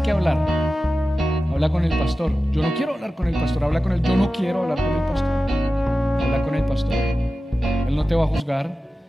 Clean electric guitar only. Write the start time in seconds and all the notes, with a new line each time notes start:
0.47 A#3 D#4 F#4
1.18 A#3 D#4 F#4
1.90 A#3 D#4 F#4
2.61 A#3 D#4 F#4
3.33 B3 D#4 F#4
4.04 B3 D#4 F#4
4.76 B3 D#4 F#4
5.48 B3 D#4 F#4
6.19 A#3 C#4 F4
6.91 A#3 C#4 F4
7.62 A#3 C#4 F4
8.34 A#3 C#4 F4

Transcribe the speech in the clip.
que hablar. Habla con el pastor. Yo no quiero hablar con el pastor, habla con él. Yo no quiero hablar con el pastor. Habla con el pastor. Él no te va a juzgar,